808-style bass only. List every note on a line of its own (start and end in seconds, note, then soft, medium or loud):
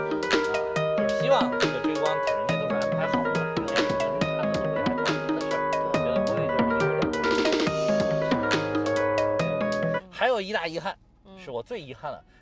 2.49 3.11 E1 loud
3.13 3.34 G#1 loud
3.57 3.88 E1 loud
3.89 4.13 E1 loud
4.11 4.21 B1 loud
4.21 4.53 G#1 loud
4.54 4.77 G#1 loud
4.76 4.86 G#2 loud
4.86 5.90 G#1 loud
5.94 6.28 D#2 loud
6.27 6.44 A#2 loud
6.43 6.58 D#2 loud
6.59 6.82 D#2 loud
6.80 7.01 D#3 loud
7.02 7.43 D#2 loud
7.67 7.98 G#1 loud
8.00 8.30 G#1 loud
8.32 9.35 G#2 loud
9.39 10.00 E1 loud